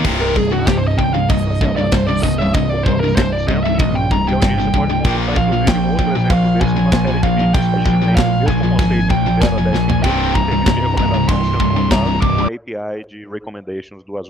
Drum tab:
CC |x---x---x---x---|x---x---x---x---|x---x---x---x---|x---x---x---x---|
SD |----o-------o---|----o-------o---|----o-------o---|----o-------o-o-|
FT |----------------|----------------|----------------|---------------o|
BD |o-o-o-o-o-o-o-o-|o-o-o-o-o-o-o-o-|o-o-o-o-o-o-o-o-|o-o-o-o-o-o-o---|

CC |x---x---x---x---|
SD |----o-------o---|
FT |----------------|
BD |o-o-o-o-o-o-o-o-|